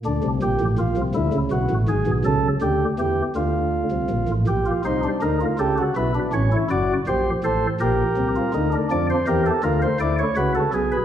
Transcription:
<<
  \new Staff \with { instrumentName = "Pipe organ" } { \time 6/8 \key d \phrygian \tempo 4. = 54 << { r2. | r2. | r8 c''8 bes'8 a'8 b'8 cis''8 | d''8 c''8 c''8 bes'4. |
d''16 c''16 bes'16 a'16 bes'16 c''16 d''16 cis''16 b'16 a'16 gis'16 b'16 | } \\ { d'8 g'8 f'8 e'8 fis'8 gis'8 | a'8 g'8 g'8 f'4. | g'16 f'16 ees'16 d'16 ees'16 f'16 g'16 fis'16 e'16 d'16 cis'16 e'16 | fis'8 g'8 a'8 g'8. f'16 ees'16 d'16 |
d'8 g'8 f'8 e'8 fis'8 r8 | } >> }
  \new Staff \with { instrumentName = "Pipe organ" } { \clef bass \time 6/8 \key d \phrygian <d, d>16 <c, c>16 <bes,, bes,>16 <a,, a,>16 <bes,, bes,>16 <c, c>16 <d, d>16 <cis, cis>16 <b,, b,>16 <a,, a,>16 <gis,, gis,>16 <b,, b,>16 | <cis, cis>8 <d, d>8 <e, e>8 <d, d>8. <c, c>16 <bes,, bes,>16 <a,, a,>16 | <bes,, bes,>8 <c, c>8 <d, d>8 <cis, cis>8 <b,, b,>8 <a,, a,>8 | <fis,, fis,>8 <bes,, bes,>8 <a,, a,>8 <bes,, bes,>8 <c, c>8 <d, d>8 |
<f, f>8 <e, e>8 <d, d>8 <d, d>8 <cis, cis>8 <b,, b,>8 | }
>>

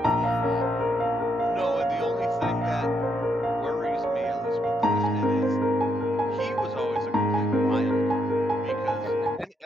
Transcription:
\new Staff \with { instrumentName = "Upright piano" } { \time 3/4 \key aes \major \tempo 4 = 78 << { <bes,, bes''>8 des'4 r4. | bes,,8 des'4 r4. | <aes, bes''>8 c'4 r4. | aes,8 c'4 r4. | } \\ { r16 f''16 bes'16 c''16 bes'16 f''16 bes'16 f''16 des''16 f''16 bes'16 f''16 | bes''16 f''16 bes'16 c''16 bes'16 f''16 bes'16 f''16 des''16 f''16 bes'16 f''16 | r16 aes''16 bes'16 c''16 bes'16 aes''16 bes'16 aes''16 c''16 aes''16 bes'16 aes''16 | bes''16 aes''16 bes'16 c''16 bes'16 aes''16 bes'16 aes''16 c''16 aes''16 bes'16 aes''16 | } >> }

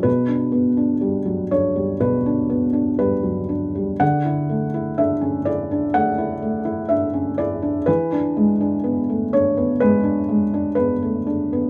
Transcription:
\new Staff \with { instrumentName = "Felt piano" } { \time 4/4 \key g \lydian \tempo 4 = 62 << { b'4. cis''8 b'4 b'4 | fis''4 e''8 d''8 fis''4 e''8 d''8 | b'4. cis''8 b'4 b'4 | } \\ { b,16 d'16 b16 d'16 g16 fis16 d'16 g16 b,16 d'16 b16 d'16 g16 fis16 d'16 g16 | d16 e'16 a16 e'16 d'16 cis'16 e'16 d'16 a16 e'16 a16 e'16 d'16 cis'16 e'16 d'16 | e16 d'16 gis16 d'16 b16 a16 d'16 b16 gis16 d'16 gis16 d'16 b16 a16 d'16 b16 | } >> }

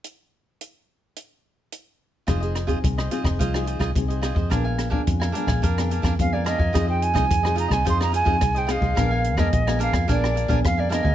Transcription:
<<
  \new Staff \with { instrumentName = "Flute" } { \time 4/4 \key f \minor \tempo 4 = 108 r1 | r1 | r2. f''16 d''16 ees''8~ | ees''16 g''16 aes''4 bes''16 aes''16 c'''16 bes''16 aes''8. g''16 f''8~ |
f''8. ees''8. f''8 d''4 f''16 d''16 ees''8 | }
  \new Staff \with { instrumentName = "Cavaquinho" } { \time 4/4 \key f \minor r1 | <f' aes' c'' ees''>16 <aes' c'' ees''>8 <f' aes' c'' ees''>16 r16 <aes' c'' ees''>16 <f' aes' c'' ees''>16 <aes' c'' ees''>16 <f' aes' c'' ees''>8 <f' aes' c'' ees''>16 <f' aes' c'' ees''>16 r16 <aes' c'' ees''>16 <f' aes' c'' ees''>16 <aes' c'' ees''>16 | <d' bes' f'' aes''>16 <bes' f'' aes''>8 <d' bes' f'' aes''>16 r16 <bes' f'' aes''>16 <d' bes' f'' aes''>16 <bes' f'' aes''>16 <d' bes' f'' aes''>8 <d' bes' f'' aes''>16 <d' bes' f'' aes''>16 r16 <bes' f'' aes''>16 <d' bes' f'' aes''>16 <bes' f'' aes''>16 | <f' aes' c'' ees''>16 <aes' c'' ees''>8 <f' aes' c'' ees''>16 r16 <aes' c'' ees''>16 <f' aes' c'' ees''>16 <aes' c'' ees''>16 <f' aes' c'' ees''>8 <f' aes' c'' ees''>16 <f' aes' c'' ees''>16 r16 <aes' c'' ees''>16 <f' aes' c'' ees''>16 <aes' c'' ees''>16 |
<d' bes' f'' aes''>16 <bes' f'' aes''>8 <d' bes' f'' aes''>16 r16 <bes' f'' aes''>16 <d' bes' f'' aes''>16 <bes' f'' aes''>16 <d' bes' f'' aes''>8 <d' bes' f'' aes''>16 <d' bes' f'' aes''>16 r16 <bes' f'' aes''>16 <d' bes' f'' aes''>16 <bes' f'' aes''>16 | }
  \new Staff \with { instrumentName = "Nylon-string guitar" } { \time 4/4 \key f \minor << { r1 | <c' ees' aes'>8 r16 <c' ees' aes'>8. <c' ees' aes'>8. <c' ees' aes'>8. <c' ees' aes'>8. r16 | <aes ces' d'>8. <aes ces' d'>8. <aes ces' d'>8 r16 <aes ces' d'>8. <aes ces' d'>8. r16 | <c' ees' aes'>8. <c' ees' aes'>8 <c' ees' aes'>8. <c' ees' aes'>8 r16 <c' ees' aes'>8. <c' ees' aes'>8 |
<aes ces' d'>8. <aes ces' d'>8 <aes ces' d'>8. <aes ces' d'>8 r16 <aes ces' d'>8. <aes ces' d'>8 | } \\ { r1 | f4 c4 f4 c4 | bes,4 f4 bes,4 f4 | f4 c4 f4 c4 |
bes,4 f4 bes,4 f4 | } >> }
  \new Staff \with { instrumentName = "Fingered electric bass" } { \clef bass \time 4/4 \key f \minor r1 | f,,4 c,8 r16 f,,16 c,8. c,16 c,8. f,16 | bes,,4 f,8 r16 bes,,16 f,8. f,16 f,8. f,16 | f,8. c,16 f,8. c,16 f,8. f,16 c,8. c,16 |
bes,,8. f,16 bes,,8. f,16 bes,,8. bes,,16 f,8. d,16 | }
  \new DrumStaff \with { instrumentName = "Drums" } \drummode { \time 4/4 hh4 hh4 hh4 hh4 | <hh bd ss>16 hh16 <hh ss>16 <hh bd>16 <hh bd>16 ss16 hh16 <bd ss>16 <hh bd>16 ss16 hh16 <bd ss>16 <hh bd>16 hh16 <hh ss>16 bd16 | <hh bd ss>8 <hh ss>16 bd16 <hh bd>16 ss16 hh16 <hh bd ss>16 <hh bd>16 <hh ss>16 hh16 <hh bd ss>16 <hh bd>8 <hh ss>16 bd16 | <hh bd ss>8 hh16 <hh bd ss>16 <hh bd>16 ss16 hh16 <hh bd ss>16 <hh bd>16 ss16 hh16 bd16 <hh bd ss>16 hh16 <hh ss>16 bd16 |
<hh bd ss>8 hh16 <bd ss>16 <hh bd>16 ss16 hh16 <hh bd ss>16 <hh bd>16 ss16 hh16 <hh bd>16 <hh bd ss>8 <hh ss>16 bd16 | }
>>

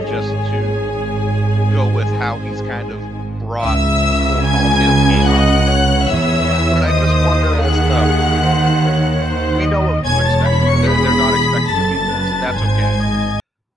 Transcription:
<<
  \new Staff \with { instrumentName = "Violin section" } { \time 4/4 \key cis \minor \tempo 4 = 72 cis''2 bis'4.~ bis'16 r16 | e'''4 gis'''4 fis'''4 e'''4 | dis'''4 fis'''2~ fis'''8 r8 | gis'''16 a'''16 b'''16 cis''''16 b'''4 a'''4 gis'''4 | }
  \new Staff \with { instrumentName = "Violin section" } { \time 4/4 \key cis \minor gis''2.~ gis''8 r8 | e''4 gis''4 fis''4 e''4 | dis''4 fis''2~ fis''8 r8 | gis''16 a''16 b''16 cis'''16 b''4 a''4 gis''4 | }
  \new Staff \with { instrumentName = "Viola section" } { \time 4/4 \key cis \minor gis'2.~ gis'8 r8 | r2 dis''8 cis''4. | bis'4 gis'4 bis'8 cis''8 bis'8 dis''8 | cis''4 gis'4 a'8 b'8 bis'8 dis''8 | }
  \new Staff \with { instrumentName = "Cello section" } { \clef bass \time 4/4 \key cis \minor gis,2.~ gis,8. r16 | cis2. e4 | dis1 | e,2 fis,4 gis,4 | }
  \new Staff \with { instrumentName = "Double bass section" } { \clef bass \time 4/4 \key cis \minor gis,,2.~ gis,,8. r16 | cis,2. e,4 | dis,1 | e,,2 fis,,4 gis,,4 | }
>>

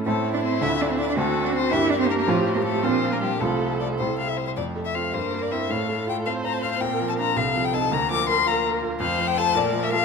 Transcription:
<<
  \new Staff \with { instrumentName = "Violin" } { \time 6/8 \key f \major \tempo 4. = 108 a'8. d''16 c''8 e''8 d''16 c''16 d''16 d''16 | a'8. d''16 c''8 e''8 d''16 c''16 bes'16 bes'16 | f'8. bes'16 a'8 c''8. bes'16 g'8 | a'4 d''8 c''8 f''16 e''16 c''16 c''16 |
d''8. e''16 f''8 c''8. d''16 e''8 | f''4 g''8 f''8 bes''16 a''16 f''16 f''16 | g''8. a''16 bes''8 f''8. g''16 a''8 | bes''8 d'''8 c'''8 bes''8 r4 |
f''8. g''16 a''8 d''8. e''16 f''8 | }
  \new Staff \with { instrumentName = "Viola" } { \time 6/8 \key f \major e'2. | fis'4. g'4.~ | g'4. f'4. | a'2~ a'16 r8. |
r4. bes'4. | a'4. c''4. | bes'4. a'4. | bes'2. |
c''4. bes'4. | }
  \new Staff \with { instrumentName = "Grand piano" } { \time 6/8 \key f \major <a, a c' e'>4. <d, a d' f'>4. | <d, c' d' fis'>4. <g, bes d' g'>4. | <a, f c' f'>4. <bes, f d' f'>4. | <c, f c' f'>4. <c, g c' e'>4. |
f,8 a8 <c' f'>8 g,8 bes8 <c' e'>8 | a,8 a8 f'8 a'8 c''8 a'8 | bes,8 f8 <d' f'>8 c,8 f8 <ees' a'>8 | d,8 f8 bes'8 f'8 f''8 f'8 |
f,8 f8 <f' a'>8 bes,8 f8 <f' a'>8 | }
  \new Staff \with { instrumentName = "Cello" } { \time 6/8 \key f \major a8. d'16 c'8 e'8 d'16 c'16 d'16 d'16 | a8. d'16 c'8 e'8 d'16 c'16 bes16 bes16 | f8. bes16 a8 c'8. bes16 g8 | a4. r4. |
a4. bes4. | a4. c'4. | c'2. | bes4. bes4. |
a2. | }
>>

